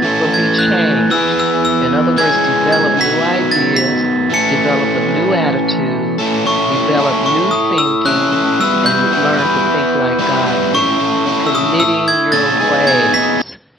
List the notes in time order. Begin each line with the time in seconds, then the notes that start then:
Already playing: A6
0.02 E3 A3 C#4 A4
0.34 G#6
0.59 F#6
1.10 E3 B3 E4 G#4 E6
1.39 E6
1.65 E6
2.17 E3 G#3 C#4 G#4 G#6
2.72 G#6
2.97 D#3 B3 D#4 F#4 B6
3.51 A6
3.76 B6
4.30 E3 A3 C#4 A4 C#7
6.18 E3 A3 C#4 A4
6.45 C#4 E4 A4 C#6
6.72 E4 A4
6.98 C#4 E4 A4
7.26 E4 A4 C#6
7.51 D#6
7.78 E6
8.05 C#4 E4 A4 F#6
8.32 E4 A4
8.60 G3 B3 E4 B4 E6
8.86 B3 E4 B4 G6
9.12 G3 B3 E4 B4
9.39 B3 E4 B4
10.19 G3 B3 E4 B4
10.46 B3 E4 B4
10.73 C#4 E4 A4 C#6
10.99 E4 A4
11.26 C#4 E4 A4
11.46 E6
11.53 E4 A4 D#6
11.80 E6
12.08 G#6
12.32 C#4 E4 A6
12.36 A4
12.61 B3 D#4 G#4
12.87 B3 D#4 G#4 G#6
13.13 D#4 G#4 B6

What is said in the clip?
But be changed in other words, develop new ideas, develop a new attitude, develop new thinking, and learn to think like God thinks. Committing your ways